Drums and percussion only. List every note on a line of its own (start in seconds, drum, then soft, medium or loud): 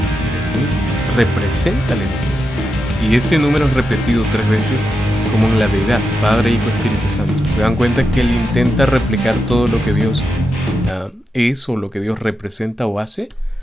0.03 kick loud
0.20 open hi-hat medium
0.54 snare loud
0.54 open hi-hat medium
0.71 kick loud
0.88 kick loud
0.88 snare medium
1.23 mid tom loud
1.38 floor tom medium
1.55 kick loud
1.55 crash loud
1.55 crash medium
1.72 crash medium
1.88 snare loud
1.88 crash medium
2.07 crash medium
2.23 kick loud
2.23 crash medium
2.40 crash medium
2.58 snare loud
2.58 crash medium
2.73 kick medium
2.73 crash medium
2.90 kick loud
2.90 crash medium
3.07 crash medium
3.24 snare loud
3.24 crash medium
3.40 crash medium
3.57 kick loud
3.57 crash loud
3.76 crash medium
3.92 snare loud
3.92 crash medium
4.08 kick loud
4.08 crash loud
4.26 crash medium
4.43 crash medium
4.58 snare loud
4.58 crash medium
4.76 crash medium
4.92 kick loud
4.92 crash medium
5.09 crash medium
5.25 snare loud
5.25 crash medium
5.42 kick medium
5.42 crash medium
5.58 kick loud
5.58 crash medium
5.76 crash medium
5.92 snare loud
5.92 crash medium
6.09 crash medium
6.26 kick loud
6.26 crash medium
6.45 crash medium
6.62 snare medium
6.79 snare loud
6.94 kick loud
6.94 crash loud
7.29 snare loud
7.29 open hi-hat medium
7.45 kick loud
7.62 open hi-hat medium
7.95 snare loud
7.95 open hi-hat medium
8.13 kick loud
8.13 crash medium
8.65 snare loud
8.65 open hi-hat medium
8.82 kick loud
8.82 crash medium
9.33 snare loud
9.33 open hi-hat medium
9.50 kick medium
9.66 kick loud
9.66 crash loud
10.00 snare loud
10.00 open hi-hat medium
10.18 kick loud
10.35 open hi-hat medium
10.67 snare loud
10.67 open hi-hat medium
10.84 kick loud